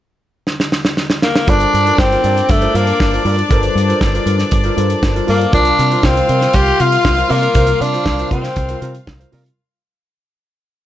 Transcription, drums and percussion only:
0.47 snare
0.60 snare
0.72 snare
0.85 snare
0.97 snare
1.10 snare
1.22 snare
1.36 snare
1.48 kick, closed hi-hat
1.60 closed hi-hat
1.74 closed hi-hat
1.87 closed hi-hat
1.98 kick, snare
2.12 closed hi-hat
2.24 closed hi-hat
2.37 closed hi-hat
2.49 kick, closed hi-hat
2.62 closed hi-hat
2.75 closed hi-hat
2.87 closed hi-hat
3.00 kick, snare
3.14 closed hi-hat
3.25 open hi-hat
3.39 closed hi-hat
3.50 kick, closed hi-hat
3.63 closed hi-hat
3.77 closed hi-hat
3.90 closed hi-hat
4.01 kick, snare
4.15 closed hi-hat
4.27 closed hi-hat
4.39 snare, closed hi-hat
4.51 kick, closed hi-hat
4.64 closed hi-hat
4.78 closed hi-hat
4.90 closed hi-hat
5.03 kick, snare
5.16 closed hi-hat
5.28 open hi-hat
5.41 closed hi-hat
5.53 kick, closed hi-hat
5.65 closed hi-hat
5.79 closed hi-hat
5.91 closed hi-hat
6.03 kick, snare
6.17 closed hi-hat
6.29 closed hi-hat
6.41 snare, closed hi-hat
6.53 kick, closed hi-hat
6.66 closed hi-hat
6.80 closed hi-hat
6.92 closed hi-hat
7.05 kick, snare
7.18 closed hi-hat
7.30 open hi-hat
7.43 closed hi-hat
7.55 kick, closed hi-hat
7.67 closed hi-hat
7.82 closed hi-hat
7.94 closed hi-hat
8.06 kick, snare
8.19 closed hi-hat
8.31 kick, closed hi-hat
8.44 snare, closed hi-hat
8.56 kick, closed hi-hat
8.69 closed hi-hat
8.82 closed hi-hat
8.94 closed hi-hat
9.07 kick, snare
9.21 closed hi-hat
9.32 open hi-hat
9.46 closed hi-hat

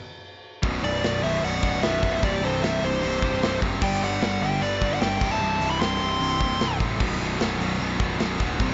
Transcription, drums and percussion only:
0.63 kick, open hi-hat
0.83 open hi-hat
1.04 snare, open hi-hat
1.24 open hi-hat
1.43 open hi-hat
1.63 kick, open hi-hat
1.74 snare
1.83 snare, open hi-hat
2.03 kick, open hi-hat
2.23 kick, open hi-hat
2.43 open hi-hat
2.63 snare, open hi-hat
2.83 open hi-hat
3.03 open hi-hat
3.22 kick, open hi-hat
3.43 snare, open hi-hat
3.62 kick, open hi-hat
3.82 kick, crash
4.02 open hi-hat
4.22 snare, open hi-hat
4.42 open hi-hat
4.62 open hi-hat
4.82 kick, open hi-hat
5.01 snare, open hi-hat
5.21 kick, crash
5.61 open hi-hat
5.81 snare, open hi-hat
6.01 open hi-hat
6.21 open hi-hat
6.40 kick, open hi-hat
6.60 snare, open hi-hat
6.80 kick, open hi-hat
7.00 kick, crash
7.21 open hi-hat
7.40 snare, open hi-hat
7.60 open hi-hat
7.80 open hi-hat
8.00 kick, open hi-hat
8.20 snare, open hi-hat
8.40 kick, open hi-hat
8.60 kick, open hi-hat

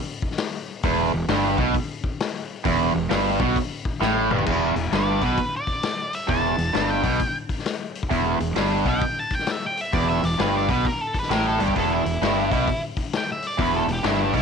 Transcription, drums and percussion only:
0.22 kick
0.31 snare
0.38 snare, open hi-hat
0.83 kick, open hi-hat
1.28 snare, open hi-hat
1.58 kick, snare
1.74 kick, open hi-hat
2.04 kick
2.20 snare, open hi-hat
2.65 kick, open hi-hat
3.11 snare, open hi-hat
3.40 kick
3.56 kick, open hi-hat
3.85 kick
4.02 snare
4.31 mid tom
4.39 floor tom
4.46 kick, crash
4.76 open hi-hat
4.93 snare, open hi-hat
5.22 kick, open hi-hat
5.38 kick, open hi-hat
5.67 kick, open hi-hat
5.83 snare, open hi-hat
6.13 open hi-hat
6.29 kick, open hi-hat
6.58 open hi-hat
6.75 snare, open hi-hat
7.04 kick, open hi-hat
7.20 kick, open hi-hat
7.49 kick, open hi-hat
7.59 snare
7.66 snare, open hi-hat
7.95 open hi-hat
8.03 kick
8.11 kick, open hi-hat
8.40 open hi-hat
8.56 snare, open hi-hat
8.86 kick, open hi-hat
9.01 kick, open hi-hat
9.30 kick, open hi-hat
9.39 snare
9.47 snare, open hi-hat
9.77 open hi-hat
9.93 kick, open hi-hat
10.23 open hi-hat
10.39 snare, open hi-hat
10.69 kick, open hi-hat
10.85 kick, open hi-hat
11.14 kick, open hi-hat
11.22 snare
11.31 snare, open hi-hat
11.60 open hi-hat
11.68 kick
11.76 kick, open hi-hat
12.06 open hi-hat
12.23 snare, open hi-hat
12.52 kick, open hi-hat
12.68 kick, open hi-hat
12.97 kick, open hi-hat
13.13 snare, open hi-hat
13.42 open hi-hat
13.59 kick, open hi-hat
13.89 open hi-hat
14.04 snare, open hi-hat
14.34 kick, open hi-hat

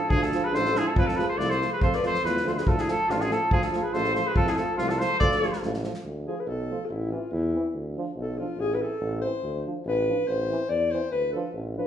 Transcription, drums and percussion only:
0.10 kick
0.22 snare
0.32 snare
0.54 snare
0.65 snare
0.75 snare
0.96 kick
1.08 snare
1.19 snare
1.40 snare
1.50 snare
1.61 snare
1.81 kick
1.93 snare
2.03 snare
2.14 snare
2.25 snare
2.37 snare
2.47 snare
2.57 snare
2.67 kick
2.78 snare
2.88 snare
3.09 snare
3.20 snare
3.31 snare
3.51 kick
3.62 snare
3.73 snare
3.94 snare
4.04 snare
4.15 snare
4.36 kick
4.47 snare
4.57 snare
4.78 snare
4.89 snare
5.00 snare
5.21 kick
5.31 snare
5.42 snare
5.53 snare
5.63 snare
5.74 snare
5.83 snare
5.94 snare

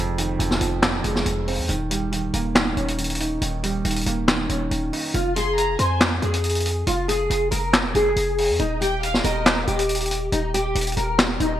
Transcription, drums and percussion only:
0.18 closed hi-hat
0.40 closed hi-hat
0.51 snare
0.61 closed hi-hat
0.82 snare, clap
1.04 closed hi-hat
1.16 snare
1.26 closed hi-hat
1.48 open hi-hat
1.69 closed hi-hat
1.91 closed hi-hat
2.12 closed hi-hat
2.34 closed hi-hat
2.55 snare, clap
2.77 closed hi-hat
2.88 closed hi-hat
2.98 closed hi-hat
3.04 closed hi-hat
3.10 closed hi-hat
3.15 closed hi-hat
3.20 closed hi-hat
3.42 closed hi-hat
3.64 closed hi-hat
3.85 closed hi-hat
3.90 closed hi-hat
3.96 closed hi-hat
4.01 closed hi-hat
4.06 closed hi-hat
4.28 snare, clap
4.49 closed hi-hat
4.71 closed hi-hat
4.93 open hi-hat
5.14 closed hi-hat
5.36 closed hi-hat
5.58 closed hi-hat
5.79 closed hi-hat
6.01 snare, clap
6.22 closed hi-hat
6.34 closed hi-hat
6.44 closed hi-hat
6.49 closed hi-hat
6.55 closed hi-hat
6.60 closed hi-hat
6.66 closed hi-hat
6.87 closed hi-hat
7.09 closed hi-hat
7.30 closed hi-hat
7.52 closed hi-hat
7.73 snare, clap
7.95 closed hi-hat
8.16 closed hi-hat
8.38 open hi-hat
8.59 closed hi-hat
8.82 closed hi-hat
9.03 closed hi-hat
9.14 snare
9.24 closed hi-hat
9.46 snare, clap
9.67 closed hi-hat
9.79 closed hi-hat
9.89 closed hi-hat
9.95 closed hi-hat
10.00 closed hi-hat
10.06 closed hi-hat
10.11 closed hi-hat
10.32 closed hi-hat
10.54 closed hi-hat
10.75 closed hi-hat
10.81 closed hi-hat
10.87 closed hi-hat
10.92 closed hi-hat
10.97 closed hi-hat
11.19 snare, clap
11.40 closed hi-hat

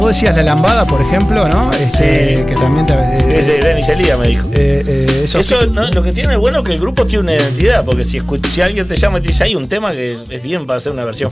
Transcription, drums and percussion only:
0.02 closed hi-hat
0.09 closed hi-hat
0.26 kick, cross-stick
0.47 closed hi-hat
0.58 closed hi-hat
0.68 kick, snare, closed hi-hat
0.79 closed hi-hat
0.89 kick, closed hi-hat
1.20 kick, closed hi-hat
1.52 kick
1.62 closed hi-hat
1.73 snare, closed hi-hat
1.94 kick
2.15 closed hi-hat
2.36 closed hi-hat
2.57 closed hi-hat
2.88 kick, closed hi-hat
3.20 kick
3.30 closed hi-hat
3.41 closed hi-hat
3.62 kick, cross-stick
3.83 closed hi-hat
3.93 closed hi-hat
3.98 closed hi-hat
4.04 kick, snare, closed hi-hat, open hi-hat
4.09 closed hi-hat
4.14 closed hi-hat
4.25 kick
4.56 kick
5.09 snare
5.61 kick
5.93 kick
6.24 kick
6.66 cross-stick
6.97 kick, cross-stick
7.39 snare
7.60 kick
7.92 kick
8.44 snare
8.97 kick
9.28 kick

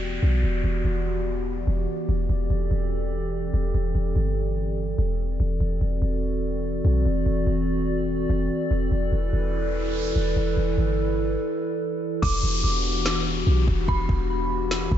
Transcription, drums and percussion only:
12.23 kick, crash
13.06 snare
13.68 kick
13.88 kick
14.09 kick
14.71 snare
14.92 kick

